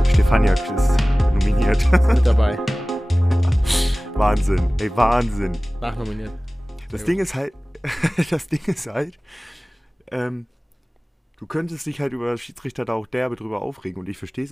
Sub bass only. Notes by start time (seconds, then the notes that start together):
Already playing: F1
0.14 F1
0.77 F#1
1.41 F1
1.83 C2
3.10 F2
3.52 F1
4.16 F#1
5.00 D#1
6.27 F1
6.90 F1
7.54 F#1
8.17 F1
9.01 F1
9.44 F1